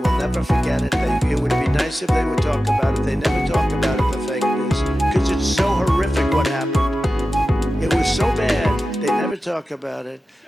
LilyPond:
<<
  \new Staff \with { instrumentName = "Flute" } { \time 4/4 \key gis \minor \tempo 4 = 103 b''16 r8 gis''16 r8 fis''16 gis''16 r8 fis''16 r8. fis''16 r16 | r8 gis''16 r8. fis''8 gis''16 r8 b''16 r8 gis''16 r16 | r8 gis''16 r8. b''8 cis'''16 r8 b''16 r8 cis'''16 r16 | r8 gis''16 r8. fis''8 gis''16 r8 b''16 r8 gis''16 r16 | }
  \new Staff \with { instrumentName = "Grand piano" } { \time 4/4 \key gis \minor <b e' fis'>16 r8 <b e' fis'>16 r8 <b e' fis'>16 r8. <b e' fis'>16 r8. <b e' fis'>8 | <b fis' gis'>16 r8 <b fis' gis'>16 r8 <b fis' gis'>16 r16 <b fis' gis'>8. <b fis' gis'>16 r8 <b fis' gis'>16 r16 | <cis' e' gis'>16 r8 <cis' e' gis'>16 r8 <cis' e' gis'>16 r8. <cis' e' gis'>16 r8. <cis' e' gis'>8 | <b fis' gis'>16 r8 <b fis' gis'>16 r8 <b fis' gis'>16 r16 <b fis' gis'>8. <b fis' gis'>16 r8 <b fis' gis'>16 r16 | }
  \new Staff \with { instrumentName = "Ambient pad" } { \time 4/4 \key gis \minor r1 | <gis dis' fis' b'>1 | <cis cis' e' gis'>1 | <gis dis' fis' b'>1 | }
  \new Staff \with { instrumentName = "Analog synth bass" } { \clef bass \time 4/4 \key gis \minor b,,8. b,,8. a,,8 b,,8. cis,16 r4 | gis,,8. gis,,8. fis,,8 gis,,8. b,,16 r4 | cis,8. cis,8. b,,8 cis,8. dis,16 r4 | gis,,8. gis,,8. fis,,8 gis,,8. a,,16 r4 | }
  \new DrumStaff \with { instrumentName = "Drums" } \drummode { \time 4/4 <hh bd>16 hh16 hh16 bd16 hh16 hh16 <hh bd ss sn>8 <hh bd>16 hh16 <hh sn>16 <bd ss>16 <hh ss sn>16 hh16 <hh bd>8 | <hh bd>16 hh16 hh16 bd16 hh8 <hh bd ss sn>8 <hh bd>16 hh16 <hh ss sn>16 <bd ss>16 hh16 hh16 hh8 | <hh bd>16 hh16 hh16 bd16 hh8 <hh bd ss sn>8 <hh bd>16 hh16 <hh sn>16 ss16 <hh ss sn>16 hh16 <hh bd>8 | <hh bd>16 hh16 hh16 bd16 hh8 <hh bd ss sn>8 <hh bd>16 hh16 <hh ss sn>16 <bd ss>16 hh16 hh16 hh8 | }
>>